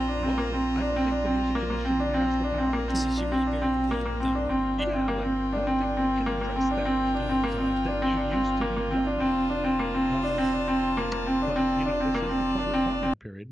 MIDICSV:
0, 0, Header, 1, 4, 480
1, 0, Start_track
1, 0, Key_signature, -2, "major"
1, 0, Tempo, 588235
1, 1751, Time_signature, 4, 2, 24, 8
1, 10719, End_track
2, 0, Start_track
2, 0, Title_t, "String quartet"
2, 0, Program_c, 0, 48
2, 0, Note_on_c, 0, 65, 63
2, 0, Note_on_c, 0, 72, 56
2, 0, Note_on_c, 0, 82, 74
2, 3635, Note_off_c, 0, 82, 0
2, 3637, Note_off_c, 0, 65, 0
2, 3637, Note_off_c, 0, 72, 0
2, 3667, Note_on_c, 0, 65, 68
2, 3667, Note_on_c, 0, 79, 74
2, 3670, Note_on_c, 0, 70, 61
2, 7476, Note_off_c, 0, 79, 0
2, 7478, Note_off_c, 0, 70, 0
2, 7515, Note_on_c, 0, 72, 64
2, 7516, Note_on_c, 0, 81, 78
2, 9414, Note_off_c, 0, 72, 0
2, 9436, Note_on_c, 0, 74, 61
2, 10719, Note_off_c, 0, 65, 0
2, 10719, Note_off_c, 0, 74, 0
2, 10719, Note_off_c, 0, 81, 0
2, 10719, End_track
3, 0, Start_track
3, 0, Title_t, "Upright piano"
3, 0, Program_c, 1, 0
3, 66, Note_on_c, 1, 62, 57
3, 150, Note_off_c, 1, 62, 0
3, 186, Note_on_c, 1, 60, 58
3, 271, Note_off_c, 1, 60, 0
3, 307, Note_on_c, 1, 58, 74
3, 391, Note_off_c, 1, 58, 0
3, 430, Note_on_c, 1, 60, 57
3, 596, Note_off_c, 1, 60, 0
3, 664, Note_on_c, 1, 62, 62
3, 749, Note_off_c, 1, 62, 0
3, 785, Note_on_c, 1, 60, 76
3, 870, Note_off_c, 1, 60, 0
3, 905, Note_on_c, 1, 62, 60
3, 990, Note_off_c, 1, 62, 0
3, 1025, Note_on_c, 1, 60, 66
3, 1192, Note_off_c, 1, 60, 0
3, 1266, Note_on_c, 1, 58, 76
3, 1350, Note_off_c, 1, 58, 0
3, 1386, Note_on_c, 1, 58, 64
3, 1470, Note_off_c, 1, 58, 0
3, 1508, Note_on_c, 1, 60, 60
3, 1592, Note_off_c, 1, 60, 0
3, 1630, Note_on_c, 1, 62, 67
3, 1713, Note_off_c, 1, 62, 0
3, 1747, Note_on_c, 1, 60, 73
3, 1914, Note_off_c, 1, 60, 0
3, 1989, Note_on_c, 1, 62, 65
3, 2072, Note_off_c, 1, 62, 0
3, 2108, Note_on_c, 1, 60, 58
3, 2191, Note_off_c, 1, 60, 0
3, 2229, Note_on_c, 1, 58, 69
3, 2312, Note_off_c, 1, 58, 0
3, 2351, Note_on_c, 1, 60, 57
3, 2516, Note_off_c, 1, 60, 0
3, 2590, Note_on_c, 1, 62, 56
3, 2673, Note_off_c, 1, 62, 0
3, 2708, Note_on_c, 1, 60, 69
3, 2791, Note_off_c, 1, 60, 0
3, 2828, Note_on_c, 1, 62, 58
3, 2912, Note_off_c, 1, 62, 0
3, 2952, Note_on_c, 1, 60, 70
3, 3117, Note_off_c, 1, 60, 0
3, 3191, Note_on_c, 1, 58, 76
3, 3274, Note_off_c, 1, 58, 0
3, 3309, Note_on_c, 1, 58, 62
3, 3392, Note_off_c, 1, 58, 0
3, 3430, Note_on_c, 1, 60, 61
3, 3513, Note_off_c, 1, 60, 0
3, 3549, Note_on_c, 1, 62, 58
3, 3633, Note_off_c, 1, 62, 0
3, 3666, Note_on_c, 1, 60, 67
3, 3833, Note_off_c, 1, 60, 0
3, 3908, Note_on_c, 1, 62, 63
3, 3992, Note_off_c, 1, 62, 0
3, 4027, Note_on_c, 1, 60, 60
3, 4111, Note_off_c, 1, 60, 0
3, 4145, Note_on_c, 1, 58, 73
3, 4230, Note_off_c, 1, 58, 0
3, 4267, Note_on_c, 1, 60, 57
3, 4433, Note_off_c, 1, 60, 0
3, 4509, Note_on_c, 1, 62, 63
3, 4592, Note_off_c, 1, 62, 0
3, 4626, Note_on_c, 1, 60, 74
3, 4710, Note_off_c, 1, 60, 0
3, 4748, Note_on_c, 1, 62, 55
3, 4832, Note_off_c, 1, 62, 0
3, 4871, Note_on_c, 1, 60, 64
3, 5036, Note_off_c, 1, 60, 0
3, 5110, Note_on_c, 1, 58, 75
3, 5193, Note_off_c, 1, 58, 0
3, 5231, Note_on_c, 1, 58, 63
3, 5314, Note_off_c, 1, 58, 0
3, 5351, Note_on_c, 1, 60, 64
3, 5434, Note_off_c, 1, 60, 0
3, 5474, Note_on_c, 1, 62, 64
3, 5555, Note_off_c, 1, 62, 0
3, 5592, Note_on_c, 1, 60, 77
3, 5757, Note_off_c, 1, 60, 0
3, 5830, Note_on_c, 1, 62, 61
3, 5913, Note_off_c, 1, 62, 0
3, 5951, Note_on_c, 1, 60, 59
3, 6034, Note_off_c, 1, 60, 0
3, 6067, Note_on_c, 1, 58, 78
3, 6151, Note_off_c, 1, 58, 0
3, 6187, Note_on_c, 1, 60, 57
3, 6354, Note_off_c, 1, 60, 0
3, 6425, Note_on_c, 1, 62, 59
3, 6510, Note_off_c, 1, 62, 0
3, 6544, Note_on_c, 1, 60, 76
3, 6629, Note_off_c, 1, 60, 0
3, 6665, Note_on_c, 1, 62, 59
3, 6749, Note_off_c, 1, 62, 0
3, 6787, Note_on_c, 1, 60, 69
3, 6954, Note_off_c, 1, 60, 0
3, 7028, Note_on_c, 1, 58, 78
3, 7112, Note_off_c, 1, 58, 0
3, 7152, Note_on_c, 1, 58, 65
3, 7234, Note_off_c, 1, 58, 0
3, 7268, Note_on_c, 1, 60, 64
3, 7352, Note_off_c, 1, 60, 0
3, 7393, Note_on_c, 1, 62, 65
3, 7475, Note_off_c, 1, 62, 0
3, 7509, Note_on_c, 1, 60, 73
3, 7675, Note_off_c, 1, 60, 0
3, 7747, Note_on_c, 1, 62, 67
3, 7831, Note_off_c, 1, 62, 0
3, 7866, Note_on_c, 1, 60, 67
3, 7950, Note_off_c, 1, 60, 0
3, 7991, Note_on_c, 1, 58, 75
3, 8074, Note_off_c, 1, 58, 0
3, 8114, Note_on_c, 1, 60, 63
3, 8278, Note_off_c, 1, 60, 0
3, 8350, Note_on_c, 1, 62, 67
3, 8433, Note_off_c, 1, 62, 0
3, 8470, Note_on_c, 1, 60, 80
3, 8553, Note_off_c, 1, 60, 0
3, 8592, Note_on_c, 1, 62, 60
3, 8674, Note_off_c, 1, 62, 0
3, 8713, Note_on_c, 1, 60, 70
3, 8877, Note_off_c, 1, 60, 0
3, 8953, Note_on_c, 1, 58, 75
3, 9035, Note_off_c, 1, 58, 0
3, 9074, Note_on_c, 1, 58, 59
3, 9155, Note_off_c, 1, 58, 0
3, 9193, Note_on_c, 1, 60, 64
3, 9275, Note_off_c, 1, 60, 0
3, 9317, Note_on_c, 1, 62, 66
3, 9397, Note_off_c, 1, 62, 0
3, 9432, Note_on_c, 1, 60, 79
3, 9597, Note_off_c, 1, 60, 0
3, 9674, Note_on_c, 1, 62, 67
3, 9755, Note_off_c, 1, 62, 0
3, 9795, Note_on_c, 1, 60, 62
3, 9876, Note_off_c, 1, 60, 0
3, 9910, Note_on_c, 1, 58, 78
3, 9993, Note_off_c, 1, 58, 0
3, 10030, Note_on_c, 1, 60, 59
3, 10195, Note_off_c, 1, 60, 0
3, 10267, Note_on_c, 1, 62, 62
3, 10351, Note_off_c, 1, 62, 0
3, 10392, Note_on_c, 1, 60, 82
3, 10475, Note_off_c, 1, 60, 0
3, 10509, Note_on_c, 1, 62, 60
3, 10592, Note_off_c, 1, 62, 0
3, 10630, Note_on_c, 1, 60, 73
3, 10719, Note_off_c, 1, 60, 0
3, 10719, End_track
4, 0, Start_track
4, 0, Title_t, "Sub bass"
4, 0, Program_c, 2, 38
4, 0, Note_on_c, 2, 34, 73
4, 3645, Note_off_c, 2, 34, 0
4, 3665, Note_on_c, 2, 31, 77
4, 7484, Note_off_c, 2, 31, 0
4, 7509, Note_on_c, 2, 29, 82
4, 10719, Note_off_c, 2, 29, 0
4, 10719, End_track
0, 0, End_of_file